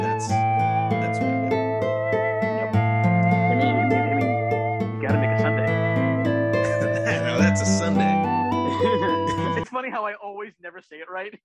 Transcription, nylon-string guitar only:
0.00 0.25 A2 medium
0.00 0.47 A3 medium
0.00 0.16 A4 soft
0.29 2.68 A2 medium
0.59 1.09 E3 soft
0.91 1.39 A3 medium
1.21 1.69 C4 medium
1.51 1.81 A4 medium
1.82 2.30 C5 medium
2.12 2.61 A4 medium
2.42 2.72 A3 soft
2.73 5.06 A2 medium
3.04 3.51 F3 soft
3.31 3.79 A3 medium
3.61 4.09 D4 soft
3.90 4.38 A4 medium
4.21 4.68 D5 medium
4.51 4.98 A4 medium
4.80 5.09 A3 medium
5.09 7.34 A2 medium
5.39 5.85 A3 soft
5.67 6.13 E3 medium
5.96 6.41 C4 soft
6.25 6.70 E4 medium
6.53 6.98 C5 medium
6.81 7.27 E4 medium
7.10 7.38 E3 medium
7.38 9.63 G2 medium
7.66 8.12 G3 soft
7.95 8.40 E3 soft
8.23 8.69 B3 medium
8.52 8.79 E4 medium
8.80 9.26 B4 soft
9.09 9.56 E4 medium
9.38 9.63 E3 soft

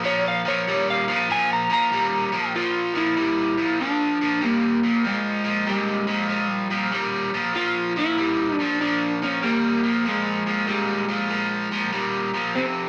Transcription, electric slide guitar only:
0.05 0.25 C#5 loud
0.28 0.47 F5 medium
0.48 0.87 C#5 medium
0.90 1.29 F5 loud
1.32 1.51 G#5 loud
1.53 1.72 A#5 medium
1.73 2.53 A#5 loud
2.56 2.93 F4 loud
2.97 3.81 E4 loud
3.81 4.44 D4 loud
4.44 5.06 A#3 medium
5.07 5.69 G#3 medium
5.70 6.49 G#3 medium
6.49 6.90 G3 medium
7.56 7.98 F4 loud
7.98 8.54 E4 loud
8.54 8.77 D4 loud
8.81 9.23 D4 medium
9.24 9.45 C#4 medium
9.44 10.08 A#3 medium
10.08 10.69 G#3 medium
10.70 11.90 G#3 medium
12.55 12.64 C4 medium

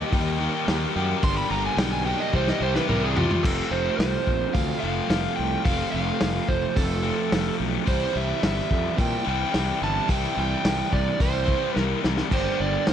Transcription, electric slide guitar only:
0.00 0.64 D#5 loud
1.24 1.37 C6 loud
1.37 1.50 B5 loud
1.51 1.64 A#5 medium
1.66 1.78 G#5 loud
1.80 1.91 G5 medium
1.92 2.05 G#5 loud
2.05 2.19 G5 medium
2.20 2.33 D#5 loud
2.35 2.47 C5 loud
2.49 2.61 D#5 medium
2.63 2.75 C5 loud
2.76 2.89 B4 medium
2.89 3.02 A#4 loud
3.05 3.17 G#4 loud
3.18 3.44 F4 loud
3.43 3.72 A4 medium
3.71 3.97 C5 medium
3.98 4.55 C5 medium
4.54 4.79 F5 medium
4.80 5.36 F5 medium
5.36 5.62 G5 loud
5.65 5.91 F5 loud
5.92 6.49 F5 loud
6.49 6.77 C5 medium
6.76 7.55 A4 medium
7.88 8.16 C5 medium
8.17 8.43 E5 medium
8.44 8.95 E5 medium
9.01 9.28 G5 loud
9.29 9.83 G5 loud
9.84 10.11 A5 loud
10.12 10.39 G5 loud
10.40 10.95 G5 loud
10.93 11.18 D5 medium
11.21 11.78 C5 medium
11.78 12.00 A#4 medium
12.34 12.58 C5 medium
12.60 12.85 D5 medium
12.88 12.93 D5 medium

